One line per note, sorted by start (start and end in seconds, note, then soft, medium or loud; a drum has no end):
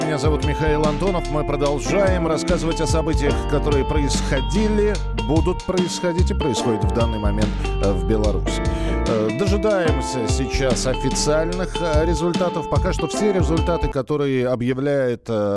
0.00 1.82 C4 medium
0.00 1.84 F4 medium
0.00 0.37 G4 loud
0.00 1.85 A4 medium
0.00 1.83 E5 medium
0.00 closed hi-hat medium
0.25 kick loud
0.42 1.01 A4 medium
0.42 kick medium
0.42 closed hi-hat medium
0.66 2.09 D1 loud
0.84 snare loud
0.84 closed hi-hat medium
1.07 1.80 F4 medium
1.07 closed hi-hat soft
1.25 closed hi-hat medium
1.66 closed hi-hat medium
1.85 3.24 C4 medium
1.85 3.25 E4 medium
1.85 2.62 E4 loud
1.90 3.26 F3 medium
1.90 3.27 A4 medium
2.07 2.28 F1 medium
2.07 kick loud
2.07 closed hi-hat medium
2.48 3.08 D1 medium
2.48 snare loud
2.48 closed hi-hat medium
2.71 3.25 A4 medium
2.71 closed hi-hat soft
2.89 kick medium
2.89 closed hi-hat medium
3.13 3.90 G1 loud
3.13 closed hi-hat soft
3.27 6.53 A#3 medium
3.27 6.54 D4 medium
3.27 3.67 A#4 loud
3.31 6.55 F4 medium
3.31 6.56 G4 loud
3.31 kick loud
3.31 closed hi-hat medium
3.72 4.29 A4 loud
3.72 kick medium
3.72 closed hi-hat medium
3.95 5.33 G1 loud
4.13 snare loud
4.13 closed hi-hat medium
4.37 5.09 A#4 medium
4.55 snare medium
4.55 closed hi-hat medium
4.95 closed hi-hat medium
5.19 5.72 A#4 loud
5.19 closed hi-hat soft
5.36 5.57 D1 loud
5.36 kick loud
5.36 closed hi-hat medium
5.60 closed hi-hat soft
5.77 6.35 A#4 loud
5.77 snare loud
5.77 closed hi-hat medium
6.18 6.39 C2 medium
6.18 kick medium
6.18 closed hi-hat medium
6.41 6.95 A4 medium
6.56 8.40 A#3 medium
6.56 8.41 D4 medium
6.56 8.42 F4 medium
6.56 closed hi-hat medium
6.62 8.43 G4 medium
6.83 kick loud
7.00 7.58 A#4 medium
7.00 kick loud
7.00 closed hi-hat medium
7.24 8.24 G1 loud
7.42 snare loud
7.42 closed hi-hat medium
7.64 8.37 G4 medium
7.64 closed hi-hat soft
7.83 closed hi-hat medium
8.24 8.61 G1 medium
8.24 closed hi-hat medium
8.46 8.84 F3 medium
8.46 8.83 A#3 medium
8.46 8.83 D4 medium
8.46 9.20 E4 loud
8.46 8.84 A4 medium
8.65 8.90 G1 loud
8.65 kick medium
8.65 closed hi-hat medium
8.86 9.04 A#1 medium
8.86 9.26 F3 medium
8.86 9.25 A#3 medium
8.86 9.26 D4 medium
8.86 9.27 A4 medium
9.06 snare loud
9.06 closed hi-hat medium
9.29 9.83 E4 medium
9.29 closed hi-hat soft
9.47 kick medium
9.47 closed hi-hat medium
9.70 closed hi-hat soft
9.85 13.11 C4 medium
9.85 13.12 E4 medium
9.85 kick loud
9.85 closed hi-hat medium
9.89 13.13 F4 medium
9.89 10.26 A4 medium
9.89 13.14 A4 medium
10.29 10.86 G4 medium
10.29 kick medium
10.29 closed hi-hat medium
10.53 11.90 D1 loud
10.70 snare loud
10.70 closed hi-hat medium
10.94 11.66 A4 medium
11.11 snare soft
11.11 closed hi-hat medium
11.52 closed hi-hat medium
11.75 12.29 A4 loud
11.75 closed hi-hat soft
11.93 12.14 A1 loud
11.93 kick medium
11.93 closed hi-hat medium
12.17 closed hi-hat soft
12.34 12.92 A4 medium
12.34 snare loud
12.34 closed hi-hat medium
12.76 12.96 G1 medium
12.76 kick medium
12.76 closed hi-hat medium
12.99 13.53 G4 loud
13.13 13.92 C4 medium
13.13 13.92 F4 medium
13.13 13.92 E5 medium
13.13 closed hi-hat medium
13.19 13.92 A4 medium
13.40 kick medium
13.57 13.92 A4 medium
13.57 kick medium
13.57 closed hi-hat medium
13.81 13.92 D1 loud